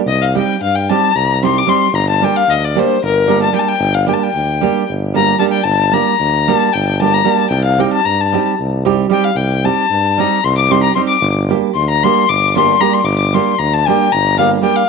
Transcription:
0.05 C2 D#5
0.22 F5
0.35 G3 C4 D#4 G4 G5
0.61 G2 F5
0.75 G5
0.90 G3 C4 D#4 G4 A5
1.15 C2 A#5
1.42 G3 C4 D#4 G4 C6
1.58 D6
1.67 G3 C4 D#4 G4 C6
1.92 G1 A#5
2.09 A5
2.21 G3 A#3 D4 G4 G5
2.36 F5
2.47 D2 D#5
2.64 D5
2.75 G3 A#3 D4 G4 C5
3.02 G1 A#4
3.27 G3 A#3 D4 G4 A#5
3.42 A5
3.52 G3 A#3 D4 G4 G5
3.58 A5
3.68 G5
3.78 G1
3.94 F5
4.06 G3 A#3 D4 G4 G5
4.13 A5
4.23 G5
4.34 D2
4.61 G3 A#3 D4 G4
4.89 G1
5.14 G3 A#3 D4 G4 A#5
5.39 G3 A#3 D4 G4 A5
5.51 G5
5.63 G1 A5
5.92 G3 A#3 D4 G4 A#5
6.19 D2
6.47 G3 A#3 D4 G4 A5
6.73 G1 G5
7.00 G3 A#3 D4 G4 A5
7.14 A#5
7.24 G3 A#3 D4 G4 A5
7.50 C2 G5
7.64 F5
7.78 G3 C4 D#4 G4 G5
7.93 A5
8.05 G2 A#5
8.21 A5
8.32 G3 C4 D#4 G4
8.59 C2
8.85 G3 C4 D#4 G4
9.10 G3 C4 D#4 G4 G5
9.24 F5
9.35 C2 G5
9.64 G3 C4 D#4 G4 A5
9.90 G2
10.18 G3 C4 D#4 G4 A#5
10.44 C2 C6
10.57 D6
10.70 G3 C4 D#4 G4 C6
10.83 A#5
10.95 G3 C4 D#4 G4 C6
11.08 D6
11.21 G1
11.49 G3 A#3 D4 G4
11.74 D2 C6
11.90 A#5
12.03 G3 A#3 D4 G4 C6
12.29 G1 D6
12.55 G3 A#3 D4 G4 C6
12.80 G3 A#3 D4 G4 A#5
12.94 C6
13.04 G1 D6
13.18 D6
13.34 G3 A#3 D4 G4 C6
13.58 D2 A#5
13.73 A5
13.86 G3 A#3 D4 G4 G5
14.12 G1 A#5
14.38 G3 A#3 D4 G4 F5
14.61 G3 A#3 D4 G4 G5
14.76 F5

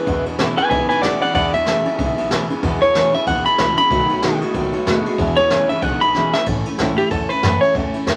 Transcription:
Already playing: B4
0.06 E2 B2 E3 G#3 B3 E4, kick, ride
0.25 E2 B2 E3 G#3 B3 E4, ride
0.39 E2 B2 C#3 E3 G#3 B3 E4, snare, ride
0.57 E2 C#3 E3 G#3 B3 E4 B4 G#5, muted upright bass stroke, ride
0.69 B1 E2 B2 E3 G#3 B3 E4 B4 G#5, kick, ride
0.89 E2 B2 E3 G#3 B3 E4 B4 G#5, ride
1.02 E2 B2 C#3 E3 G#3 B3 E4 D5 F#5, snare, ride
1.21 E2 C#3 E3 G#3 B3 E4 D5 F#5, muted upright bass stroke, ride
1.34 E2 B2 E3 G#3 B3 E4 D5 F#5, kick, ride
1.53 E2 B2 E3 G#3 B3 E4 E5, ride
1.66 E2 B2 C#3 E3 G#3 B3 E4, snare, ride
1.85 E2 C#3 E3 G#3 B3 E4, muted upright bass stroke, ride
1.98 B1 E2 B2 E3 G#3 B3 E4, kick, ride
2.18 E2 B2 E3 G#3 B3 E4, ride
2.31 E2 B2 C#3 E3 G#3 B3 E4, snare, ride
2.50 E2 C#3 E3 G#3 B3 E4, muted upright bass stroke, ride
2.63 E2 B2 E3 G#3 B3 E4, kick, ride
2.81 E2 B2 E3 B3 E4 C#5, ride
2.94 E2 B2 C#3 E3 G#3 B3 E4, snare, ride
3.13 E2 C#3 E3 G#3 B3 E4 E5, muted upright bass stroke, ride
3.27 D#2 E2 B2 E3 G#3 B3 E4 F#5, kick, ride
3.45 E2 B2 E3 G#3 B3 E4 B5, muted upright bass stroke, ride
3.58 C#2 E2 B2 C#3 E3 G#3 B3 E4, snare, ride
3.77 E2 C#3 E3 G#3 B3 E4 B5, ride
3.90 B1 B2 D#3 F#3 A3 B3 F#4, kick, ride
4.09 B2 F#3 A3 B3 F#4, ride
4.22 B2 D#3 G#3 A3 B3 F#4, snare, ride
4.40 B2 G#3 A3 B3 F#4, muted upright bass stroke, ride
4.54 C#2 B2 D#3 F#3 A3 B3 F#4, kick, ride
4.73 B2 F#3 A3 B3 F#4, muted upright bass stroke, ride
4.86 D#2 B2 D#3 G#3 A3 B3 F#4, snare, ride
5.05 B2 G#3 A3 B3 F#4, ride
5.18 E2 B2 E3 G#3 B3 E4, kick, ride
5.37 E2 B2 E3 G#3 B3 E4 C#5, ride
5.50 E2 B2 C#3 E3 G#3 B3 E4, snare, ride
5.69 E2 C#3 E3 G#3 B3 E4 E5, muted upright bass stroke, ride
5.82 B1 E2 B2 E3 G#3 B3 E4 F#5, kick, ride
6.01 E2 B2 E3 G#3 B3 E4 B5, ride
6.14 E2 B2 C#3 E3 G#3 B3 E4, snare
6.33 E2 C#3 E3 G#3 B3 E4 E5, muted upright bass stroke, snare
6.46 A1 A2 E3 A3 C#4 E4, kick, ride
6.65 A3 C#4 E4, ride
6.78 C#2 A2 E3 A3 C#4 E4, snare, ride
6.97 A3 C#4 E4 G4, ride
7.10 E2 E3 A3 C#4 E4 A4, kick, ride
7.29 C#4 E4 B4, ride
7.33 A3
7.43 F#2 A2 E3 A3 C#4 E4, snare, ride
7.61 A3 C#4 E4 C#5, ride
7.75 E2 A2 E3 A3 C#4 E4, kick, ride
7.94 A3 C#4 E4, ride
8.06 D#2 A2 E3 A3 C#4 E4, snare, ride

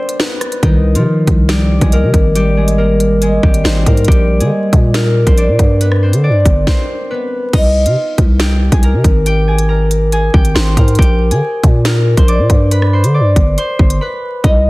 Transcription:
Already playing: C4 D4 C5 D5
0.09 closed hi-hat
0.20 B3 B4, snare
0.41 cross-stick, closed hi-hat
0.52 closed hi-hat
0.62 C2 D#3 D#4, kick, closed hi-hat
0.95 C3 F3 F4, closed hi-hat
1.27 C2, kick, closed hi-hat
1.48 G3 G4, snare, closed hi-hat
1.81 C2 G#3 G#4, kick, closed hi-hat
1.92 A#3 A#4, closed hi-hat
2.03 C3
2.14 G#1, kick, closed hi-hat
2.35 G3 G4, closed hi-hat
2.57 G#3 G#4
2.68 closed hi-hat
2.78 A#3 A#4
3.00 closed hi-hat
3.22 G#3 G#4, closed hi-hat
3.43 G#1 G3 G4, kick
3.54 closed hi-hat
3.64 G#1 C4 C5, snare
3.86 G#2 A#3 A#4, kick, closed hi-hat
3.97 closed hi-hat
4.04 A#1 G4, kick, closed hi-hat
4.09 G3, closed hi-hat
4.40 D3 G#3 G#4, closed hi-hat
4.73 A#2, kick, closed hi-hat
4.94 A#3 A#4, snare, closed hi-hat
5.27 A#1 C4 C5, kick, closed hi-hat
5.38 D4 D5, closed hi-hat
5.48 A#2
5.59 G2, kick, closed hi-hat
5.81 B3 B4, closed hi-hat
5.92 cross-stick
6.03 C4 C5
6.13 D3, closed hi-hat
6.24 D4 D5
6.29 G2
6.45 G1, kick, closed hi-hat
6.67 C4 C5, kick, snare
7.11 B3 B4
7.53 C2 D#4 D#5, kick, closed hi-hat, crash
7.86 C3 F4 F5, closed hi-hat
8.18 C2, kick, closed hi-hat
8.39 G4 G5, snare, closed hi-hat
8.72 C2 G#4 G#5, kick, closed hi-hat
8.83 A#4 A#5, closed hi-hat
8.94 C3
9.04 G#1, kick, closed hi-hat
9.26 G4 G5, closed hi-hat
9.48 G#4 G#5
9.58 closed hi-hat
9.69 A#4 A#5
9.91 closed hi-hat
10.12 G#4 G#5, closed hi-hat
10.34 G#1 G4 G5, kick
10.45 closed hi-hat
10.55 G#1 C5 C6, snare
10.77 G#2 A#4 A#5, kick, closed hi-hat
10.88 closed hi-hat
10.95 A#1 G5, kick, closed hi-hat
11.00 G4, closed hi-hat
11.31 D3 G#4 G#5, closed hi-hat
11.63 A#2, kick, closed hi-hat
11.85 A#4 A#5, snare, closed hi-hat
12.17 A#1 C5 C6, kick, closed hi-hat
12.28 D5 D6, closed hi-hat
12.39 A#2
12.50 G2, kick, closed hi-hat
12.71 B4 B5, closed hi-hat
12.82 cross-stick
12.93 C5 C6
13.04 D3, closed hi-hat
13.14 D5 D6
13.20 G2
13.36 G1, kick, closed hi-hat
13.58 C5 C6, closed hi-hat
13.79 G1, kick
13.90 closed hi-hat
14.01 B4 B5
14.44 C2 D#4 D#5, kick, closed hi-hat

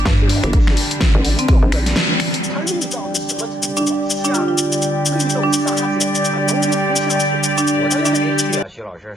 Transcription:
Already playing: D3 G3 D4
0.05 G2, kick, snare, closed hi-hat
0.29 open hi-hat
0.43 G1 D4, finger snap, closed hi-hat
0.53 kick, closed hi-hat
0.67 finger snap, snare
0.77 open hi-hat
0.91 closed hi-hat
1.01 kick, snare, closed hi-hat
1.15 A1
1.25 open hi-hat
1.39 C4, closed hi-hat
1.48 C4, kick, open hi-hat
1.63 A#1
1.72 finger snap, open hi-hat
1.86 snare, closed hi-hat
1.96 snare, closed hi-hat
2.20 finger snap, open hi-hat
2.34 closed hi-hat
2.44 D3 G3 G4 D5, shaker
2.67 shaker
2.82 shaker
2.91 shaker
3.15 shaker
3.29 shaker
3.39 shaker
3.63 shaker
3.77 D4, shaker
3.87 shaker
4.10 shaker
4.25 D4, shaker
4.34 F4, shaker
4.48 F4
4.58 shaker
4.72 shaker
4.82 shaker
5.06 shaker
5.20 shaker
5.30 shaker
5.43 D4
5.53 shaker
5.67 shaker
5.77 shaker
6.01 shaker
6.15 shaker
6.25 shaker
6.48 shaker
6.63 shaker
6.72 shaker
6.96 shaker
7.10 shaker
7.20 shaker
7.44 shaker
7.58 D4, shaker
7.67 shaker
7.91 shaker
8.05 D4, shaker
8.15 shaker
8.39 shaker
8.53 shaker

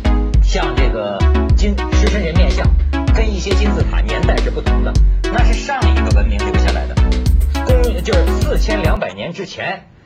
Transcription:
0.05 G#1 G#3 B3 D#4 G#4
0.34 F#1, kick
0.62 E4 F#4
0.77 F#1 A3 C#4 E4 F#4
1.20 C#2 E4 F#4
1.34 A3 C#4 E4 F#4
1.49 B1, kick
1.78 D#4 F#4
1.92 B1 F#3 B3 D#4 F#4
2.07 cross-stick, snare
2.35 B1 F#3 B3 D#4 F#4, kick
2.50 snare
2.65 C#2, kick
2.93 C#4 E4
3.07 B1 G#3 B3 C#4 E4, kick
3.51 B1 C#4 F#4, cross-stick, snare
3.65 G#3 B3 C#4 E4
3.80 G#1, kick
4.09 D#4 F#4
4.23 G#1 G#3 B3 D#4 F#4, kick
4.38 cross-stick, snare
4.66 G#1 G#3 B3 D#4 F#4
4.95 F#1, kick, closed hi-hat
5.24 E4 F#4, closed hi-hat
5.38 F#1 A3 C#4 E4 F#4, kick
5.53 closed hi-hat
5.82 C#2 E4 F#4, closed hi-hat
5.96 A3 C#4 E4 F#4
6.11 B1, kick, closed hi-hat
6.39 D#4 F#4, closed hi-hat
6.54 B1 F#3 B3 D#4 F#4
6.68 cross-stick, snare, closed hi-hat
6.97 B1 F#3 B3 D#4 A4, kick, closed hi-hat
7.12 snare
7.26 C#2, kick, closed hi-hat, shaker
7.41 shaker
7.55 C#4 E4, closed hi-hat, shaker
7.69 B1 G#3 B3 C#4 E4, kick, shaker
7.84 closed hi-hat, shaker
7.98 shaker
8.12 B1 C#4 E4, cross-stick, snare, closed hi-hat
8.27 G#3 B3 C#4 F#4, shaker
8.41 G#1, kick, closed hi-hat, shaker
8.56 shaker
8.70 D#4 F#4, closed hi-hat
8.84 G#1 G#3 B3 D#4 F#4, kick, shaker

